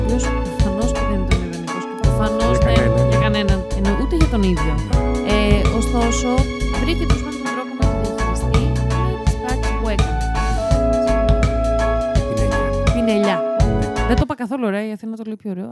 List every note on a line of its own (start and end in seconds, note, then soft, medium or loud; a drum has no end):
0.00 0.41 A1 medium
0.00 1.99 B3 medium
0.00 2.00 C#4 medium
0.00 2.01 E4 medium
0.00 1.28 A4 medium
0.00 2.02 A4 medium
0.00 0.60 B4 medium
0.00 1.28 A5 medium
0.09 closed hi-hat medium
0.23 0.35 C#4 medium
0.23 0.35 E4 medium
0.23 0.36 G#4 medium
0.23 0.36 C#5 loud
0.23 closed hi-hat medium
0.45 closed hi-hat soft
0.60 1.29 C#5 medium
0.60 kick loud
0.60 closed hi-hat loud
0.81 0.95 G#1 medium
0.81 closed hi-hat medium
0.95 1.30 F#1 medium
0.95 1.07 C#4 medium
0.95 1.08 E4 medium
0.95 1.08 G#4 medium
0.95 1.08 C#5 medium
0.95 closed hi-hat medium
1.31 2.03 A4 medium
1.31 2.03 G#5 medium
1.31 kick loud
1.31 cross-stick loud
1.31 closed hi-hat medium
1.53 closed hi-hat medium
1.67 1.80 C#4 medium
1.67 1.80 E4 medium
1.67 1.80 G#4 medium
1.67 2.07 A4 loud
1.67 1.80 C#5 medium
1.67 closed hi-hat medium
1.89 muted clean electric guitar stroke soft
2.01 2.25 F#1 loud
2.01 4.88 A3 medium
2.01 4.89 C#4 medium
2.01 4.90 E4 medium
2.01 3.81 A4 medium
2.01 3.81 A5 medium
2.01 kick loud
2.01 closed hi-hat loud
2.05 4.91 A4 medium
2.05 4.21 C#5 loud
2.26 closed hi-hat medium
2.40 2.61 A1 medium
2.40 2.52 A3 medium
2.40 2.52 E4 medium
2.40 2.53 F#4 medium
2.40 2.53 C#5 medium
2.40 closed hi-hat medium
2.62 2.76 B1 medium
2.62 kick loud
2.76 3.30 B1 loud
2.76 kick loud
2.76 cross-stick loud
2.76 closed hi-hat medium
2.98 muted clean electric guitar stroke soft
2.98 closed hi-hat medium
3.12 3.24 A3 medium
3.12 3.25 E4 medium
3.12 3.25 F#4 loud
3.12 3.25 C#5 medium
3.12 closed hi-hat medium
3.34 closed hi-hat soft
3.49 kick loud
3.49 closed hi-hat medium
3.70 3.84 A1 medium
3.70 muted clean electric guitar stroke soft
3.70 closed hi-hat medium
3.85 4.19 G#1 medium
3.85 3.97 A3 medium
3.85 3.97 E4 medium
3.85 3.97 F#4 medium
3.85 4.91 B4 medium
3.85 3.98 C#5 loud
3.85 4.91 B5 medium
3.85 closed hi-hat medium
4.21 4.55 A1 medium
4.21 kick loud
4.21 cross-stick loud
4.21 closed hi-hat loud
4.43 closed hi-hat medium
4.56 4.78 G#1 medium
4.56 4.69 A3 medium
4.56 4.69 E4 medium
4.56 4.69 F#4 loud
4.56 4.70 C#5 medium
4.56 closed hi-hat medium
4.78 muted clean electric guitar stroke medium
4.78 closed hi-hat soft
4.90 5.14 A1 loud
4.90 7.77 B3 medium
4.90 7.78 C#4 medium
4.90 7.79 E4 medium
4.90 7.78 C#5 medium
4.90 7.78 C#6 loud
4.90 kick loud
4.90 closed hi-hat loud
4.97 7.80 G#4 loud
5.15 closed hi-hat medium
5.29 5.50 G#1 medium
5.29 5.41 C#4 medium
5.29 5.41 E4 medium
5.29 5.42 G#4 loud
5.29 5.42 C#5 medium
5.29 closed hi-hat medium
5.51 5.65 G#1 medium
5.51 kick loud
5.65 6.20 A1 medium
5.65 kick loud
5.65 cross-stick loud
5.65 closed hi-hat medium
5.87 closed hi-hat medium
6.01 6.13 C#4 medium
6.01 6.14 E4 medium
6.01 6.14 G#4 medium
6.01 6.14 C#5 loud
6.01 closed hi-hat medium
6.38 kick loud
6.38 closed hi-hat loud
6.60 6.74 G#1 medium
6.60 closed hi-hat medium
6.73 7.08 F#1 medium
6.73 6.85 C#4 medium
6.73 6.86 E4 loud
6.73 6.86 G#4 medium
6.73 6.86 C#5 medium
6.73 closed hi-hat medium
7.10 kick loud
7.10 cross-stick loud
7.10 closed hi-hat loud
7.32 closed hi-hat medium
7.45 7.58 C#4 medium
7.45 7.58 E4 medium
7.45 7.58 G#4 loud
7.45 7.58 C#5 medium
7.45 closed hi-hat medium
7.67 muted clean electric guitar stroke soft
7.80 8.03 F#1 loud
7.80 10.66 A3 medium
7.80 10.67 C#4 medium
7.80 10.67 A4 medium
7.80 10.67 A5 medium
7.80 kick loud
7.80 closed hi-hat medium
7.84 10.68 E4 medium
7.84 10.69 A4 loud
8.04 closed hi-hat medium
8.18 8.39 A1 loud
8.18 8.30 A3 medium
8.18 8.30 E4 medium
8.18 8.31 F#4 medium
8.18 8.31 C#5 medium
8.18 closed hi-hat medium
8.40 8.54 B1 medium
8.40 closed hi-hat soft
8.54 9.09 B1 loud
8.54 kick loud
8.54 cross-stick loud
8.54 closed hi-hat medium
8.76 muted clean electric guitar stroke soft
8.76 closed hi-hat medium
8.90 9.02 A3 medium
8.90 9.03 E4 medium
8.90 9.03 F#4 loud
8.90 9.03 C#5 medium
8.90 closed hi-hat medium
9.27 kick loud
9.27 closed hi-hat medium
9.48 9.63 A1 medium
9.48 muted clean electric guitar stroke soft
9.48 closed hi-hat medium
9.63 9.97 G#1 medium
9.63 9.75 A3 medium
9.63 9.75 E4 loud
9.63 9.75 F#4 loud
9.63 9.76 C#5 loud
9.63 closed hi-hat medium
9.85 closed hi-hat soft
9.99 10.33 A1 medium
9.99 10.60 F#5 loud
9.99 kick loud
9.99 cross-stick loud
9.99 closed hi-hat loud
10.21 closed hi-hat medium
10.35 10.56 G#1 medium
10.35 10.47 A3 medium
10.35 10.47 E4 medium
10.35 10.47 F#4 medium
10.35 10.48 C#5 medium
10.35 open hi-hat medium
10.57 11.44 E5 loud
10.57 muted clean electric guitar stroke soft
10.68 10.92 A1 loud
10.68 13.55 B3 medium
10.68 13.56 C#4 medium
10.68 13.56 G#4 medium
10.68 13.56 G#5 loud
10.68 kick loud
10.68 closed hi-hat loud
10.72 13.57 E4 medium
10.72 13.58 G#4 medium
10.93 closed hi-hat medium
11.07 11.28 G#1 medium
11.07 11.19 A3 medium
11.07 11.19 E4 medium
11.07 11.19 G#4 medium
11.07 11.20 C#5 medium
11.07 closed hi-hat medium
11.29 11.43 G#1 medium
11.29 kick loud
11.43 11.97 A1 medium
11.43 12.19 E5 loud
11.43 kick loud
11.43 cross-stick loud
11.43 closed hi-hat medium
11.64 closed hi-hat medium
11.79 11.91 A3 medium
11.79 11.91 E4 medium
11.79 11.92 G#4 medium
11.79 11.92 C#5 loud
11.79 closed hi-hat medium
12.01 closed hi-hat soft
12.15 12.91 C#5 medium
12.15 kick loud
12.15 closed hi-hat loud
12.37 12.51 G#1 medium
12.37 closed hi-hat medium
12.51 12.86 F#1 medium
12.51 12.63 A3 medium
12.51 12.64 E4 medium
12.51 12.64 G#4 loud
12.51 12.64 C#5 loud
12.51 closed hi-hat medium
12.73 closed hi-hat soft
12.87 13.63 E5 loud
12.87 kick loud
12.87 cross-stick loud
12.87 closed hi-hat loud
13.09 closed hi-hat medium
13.23 13.36 A3 medium
13.23 13.36 E4 medium
13.23 13.36 G#4 medium
13.23 13.36 C#5 loud
13.23 closed hi-hat medium
13.45 muted clean electric guitar stroke soft
13.57 14.22 A3 medium
13.57 14.22 C#4 medium
13.57 14.22 E4 medium
13.57 14.22 B4 medium
13.57 14.22 B5 medium
13.57 kick loud
13.57 closed hi-hat loud
13.61 13.81 F#1 loud
13.61 14.22 G#4 medium
13.61 14.22 F#5 loud
13.82 closed hi-hat medium
13.96 14.17 A1 medium
13.96 14.08 A3 medium
13.96 14.08 E4 medium
13.96 14.09 F#4 medium
13.96 14.09 C#5 medium
13.96 closed hi-hat medium
14.18 14.22 B1 medium
14.18 kick loud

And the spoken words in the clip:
οποίος προφανώς και δεν ήταν ιδανικός και προφανώς για δεν. κανέναν, για ναι. κανέναν εννοεί, ούτε για τον ίδιο. Ναι. Ε, ωστόσο, βρήκε τέλος πάντων τον τρόπο να το διαχειριστεί με τις πράξεις που έκανε. Μμ. Έτσι, μου αρέσει πολύ αυτό το. Η πινελιά της. Η πινελιά. Ναι. Δεν το είπα καθόλου ωραία, η Αθήνα το λέει πιο ωραίο.